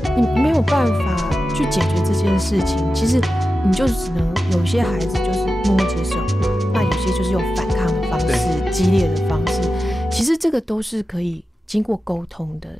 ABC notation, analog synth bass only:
X:1
M:4/4
L:1/16
Q:"Swing 16ths" 1/4=94
K:D
V:1 name="Analog synth bass" clef=bass
D,,3 F,,3 D,, D,,,4 F,,3 D,,2 | D,,3 F,,3 D,, D,,,4 F,,3 G,,,2 | G,,,3 B,,,3 G,,, G,,4 B,,,3 G,,,2 | G,,,3 B,,,3 G,,, G,,4 B,,,3 D,,2 |]